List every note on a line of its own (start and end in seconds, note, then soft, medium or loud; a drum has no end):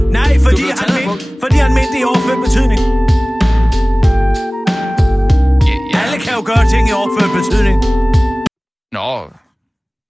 0.00 0.22 G1 medium
0.00 0.24 A#3 medium
0.00 0.24 F4 medium
0.00 0.25 G4 medium
0.00 0.25 A4 loud
0.24 0.54 C2 loud
0.24 1.42 C4 medium
0.24 1.42 D4 medium
0.24 1.43 D#4 medium
0.24 1.43 A#4 medium
0.24 closed hi-hat medium
0.56 closed hi-hat medium
0.88 snare loud
0.88 closed hi-hat medium
1.07 snare soft
1.20 closed hi-hat medium
1.49 1.80 A1 loud
1.49 1.95 B3 loud
1.49 1.96 C4 medium
1.49 1.96 G4 medium
1.49 1.97 A4 loud
1.49 1.98 A5 loud
1.49 kick loud
1.49 closed hi-hat loud
1.82 tambourine medium
1.82 shaker medium
1.99 2.12 B3 loud
1.99 2.12 C4 medium
1.99 2.13 G4 medium
1.99 2.14 A4 loud
1.99 2.12 C6 medium
2.13 2.72 B3 loud
2.13 2.73 C4 medium
2.13 2.73 G4 medium
2.13 2.73 A4 loud
2.13 2.42 B5 medium
2.13 snare loud
2.13 closed hi-hat medium
2.45 2.75 G1 loud
2.45 3.99 A5 medium
2.45 tambourine medium
2.45 shaker medium
2.75 3.06 E1 loud
2.75 3.65 B3 loud
2.75 3.65 C4 medium
2.75 3.65 G4 medium
2.75 3.66 A4 loud
2.75 closed hi-hat medium
3.08 kick medium
3.08 closed hi-hat medium
3.08 tambourine medium
3.08 shaker medium
3.40 3.69 A1 loud
3.40 snare loud
3.40 closed hi-hat medium
3.71 4.01 F1 loud
3.71 4.01 B3 medium
3.71 4.01 C4 medium
3.71 4.02 G4 medium
3.71 4.02 A4 medium
3.71 closed hi-hat medium
3.71 tambourine medium
3.71 shaker medium
4.02 4.32 G1 loud
4.02 4.91 A#3 medium
4.02 4.91 F4 medium
4.02 4.92 G4 medium
4.02 4.92 A4 loud
4.02 4.50 G5 loud
4.02 kick loud
4.02 closed hi-hat medium
4.34 tambourine medium
4.34 shaker medium
4.52 4.65 A#5 medium
4.65 5.13 G5 medium
4.65 snare loud
4.65 closed hi-hat medium
4.97 5.27 G1 loud
4.97 5.29 A#3 medium
4.97 5.29 F4 medium
4.97 5.30 G4 medium
4.97 5.30 A4 loud
4.97 kick loud
4.97 tambourine medium
4.97 shaker medium
5.18 5.59 G5 medium
5.28 5.59 C2 loud
5.28 6.47 C4 medium
5.28 6.47 D4 medium
5.28 6.48 D#4 medium
5.28 6.48 A#4 loud
5.28 kick medium
5.28 closed hi-hat medium
5.60 6.08 A#5 medium
5.60 kick medium
5.60 closed hi-hat medium
5.60 tambourine medium
5.60 shaker medium
5.93 snare loud
5.93 closed hi-hat medium
6.25 closed hi-hat medium
6.25 tambourine medium
6.25 shaker medium
6.54 6.85 A1 loud
6.54 7.01 B3 loud
6.54 7.01 C4 medium
6.54 7.01 G4 medium
6.54 7.02 A4 loud
6.54 7.03 A5 loud
6.54 kick loud
6.54 closed hi-hat medium
6.87 tambourine medium
6.87 shaker medium
7.04 7.17 B3 loud
7.04 7.17 C4 medium
7.04 7.18 G4 medium
7.04 7.19 A4 loud
7.04 7.17 C6 medium
7.18 7.77 B3 loud
7.18 7.78 C4 medium
7.18 7.78 G4 medium
7.18 7.79 A4 loud
7.18 7.48 B5 medium
7.18 snare loud
7.18 closed hi-hat medium
7.50 7.80 G1 loud
7.50 8.47 A5 medium
7.50 tambourine medium
7.50 shaker medium
7.81 8.11 E1 loud
7.81 8.47 B3 loud
7.81 8.47 C4 medium
7.81 8.47 G4 medium
7.81 8.47 A4 loud
7.81 closed hi-hat medium
8.14 kick medium
8.14 closed hi-hat medium
8.14 tambourine medium
8.14 shaker medium